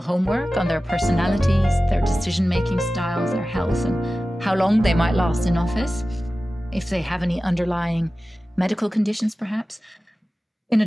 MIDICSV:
0, 0, Header, 1, 3, 480
1, 0, Start_track
1, 0, Key_signature, -2, "major"
1, 0, Tempo, 381437
1, 325, Time_signature, 3, 2, 24, 8
1, 13635, End_track
2, 0, Start_track
2, 0, Title_t, "Grand piano"
2, 0, Program_c, 0, 0
2, 345, Note_on_c, 0, 70, 77
2, 647, Note_off_c, 0, 70, 0
2, 650, Note_on_c, 0, 72, 77
2, 820, Note_off_c, 0, 72, 0
2, 831, Note_on_c, 0, 74, 77
2, 896, Note_off_c, 0, 74, 0
2, 1124, Note_on_c, 0, 77, 97
2, 1282, Note_on_c, 0, 60, 51
2, 1283, Note_on_c, 0, 57, 52
2, 1295, Note_on_c, 0, 62, 48
2, 1299, Note_on_c, 0, 65, 59
2, 1586, Note_on_c, 0, 75, 78
2, 1611, Note_off_c, 0, 77, 0
2, 1649, Note_off_c, 0, 75, 0
2, 1764, Note_off_c, 0, 57, 0
2, 1764, Note_off_c, 0, 60, 0
2, 1769, Note_on_c, 0, 73, 81
2, 1770, Note_off_c, 0, 62, 0
2, 1772, Note_off_c, 0, 65, 0
2, 2050, Note_off_c, 0, 73, 0
2, 2066, Note_on_c, 0, 77, 91
2, 2539, Note_on_c, 0, 57, 57
2, 2545, Note_on_c, 0, 61, 52
2, 2549, Note_on_c, 0, 63, 51
2, 2551, Note_on_c, 0, 68, 67
2, 2703, Note_off_c, 0, 57, 0
2, 2706, Note_off_c, 0, 61, 0
2, 2708, Note_off_c, 0, 63, 0
2, 2709, Note_off_c, 0, 68, 0
2, 2979, Note_off_c, 0, 77, 0
2, 3208, Note_on_c, 0, 70, 78
2, 3491, Note_off_c, 0, 70, 0
2, 3499, Note_on_c, 0, 72, 91
2, 3953, Note_off_c, 0, 72, 0
2, 3976, Note_on_c, 0, 57, 59
2, 3982, Note_on_c, 0, 60, 57
2, 3986, Note_on_c, 0, 62, 58
2, 3993, Note_on_c, 0, 74, 74
2, 3994, Note_on_c, 0, 65, 65
2, 4144, Note_off_c, 0, 57, 0
2, 4146, Note_off_c, 0, 60, 0
2, 4149, Note_off_c, 0, 62, 0
2, 4152, Note_off_c, 0, 65, 0
2, 4157, Note_off_c, 0, 74, 0
2, 4172, Note_on_c, 0, 72, 66
2, 4477, Note_on_c, 0, 70, 66
2, 4484, Note_off_c, 0, 72, 0
2, 4639, Note_on_c, 0, 58, 63
2, 4647, Note_on_c, 0, 60, 55
2, 4649, Note_on_c, 0, 65, 66
2, 4650, Note_on_c, 0, 62, 52
2, 5564, Note_off_c, 0, 70, 0
2, 5982, Note_off_c, 0, 58, 0
2, 5986, Note_off_c, 0, 60, 0
2, 5987, Note_off_c, 0, 62, 0
2, 5987, Note_off_c, 0, 65, 0
2, 6024, Note_on_c, 0, 46, 57
2, 6077, Note_on_c, 0, 53, 54
2, 6128, Note_on_c, 0, 57, 53
2, 6181, Note_on_c, 0, 62, 62
2, 6581, Note_on_c, 0, 65, 40
2, 6676, Note_on_c, 0, 69, 36
2, 6777, Note_on_c, 0, 72, 37
2, 6890, Note_on_c, 0, 77, 35
2, 7017, Note_on_c, 0, 81, 34
2, 7154, Note_on_c, 0, 84, 32
2, 7301, Note_on_c, 0, 89, 33
2, 10813, Note_off_c, 0, 65, 0
2, 10825, Note_off_c, 0, 46, 0
2, 10852, Note_off_c, 0, 53, 0
2, 10861, Note_off_c, 0, 69, 0
2, 10878, Note_off_c, 0, 57, 0
2, 10904, Note_off_c, 0, 62, 0
2, 10912, Note_off_c, 0, 72, 0
2, 10968, Note_off_c, 0, 77, 0
2, 11031, Note_off_c, 0, 81, 0
2, 11100, Note_off_c, 0, 84, 0
2, 11174, Note_off_c, 0, 89, 0
2, 13635, End_track
3, 0, Start_track
3, 0, Title_t, "Upright bass"
3, 0, Program_c, 1, 32
3, 317, Note_on_c, 1, 34, 68
3, 1231, Note_off_c, 1, 34, 0
3, 1282, Note_on_c, 1, 31, 67
3, 1730, Note_off_c, 1, 31, 0
3, 1754, Note_on_c, 1, 29, 76
3, 2671, Note_off_c, 1, 29, 0
3, 2726, Note_on_c, 1, 41, 73
3, 3174, Note_off_c, 1, 41, 0
3, 3201, Note_on_c, 1, 34, 77
3, 4421, Note_off_c, 1, 34, 0
3, 4470, Note_on_c, 1, 41, 69
3, 4636, Note_off_c, 1, 41, 0
3, 4646, Note_on_c, 1, 34, 76
3, 6041, Note_off_c, 1, 34, 0
3, 6086, Note_on_c, 1, 34, 78
3, 10806, Note_off_c, 1, 34, 0
3, 13635, End_track
0, 0, End_of_file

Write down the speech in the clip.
homework on their personalities, their decision making styles, their health, and how long they might last in office, if they have any underlying medical conditions, perhaps. In a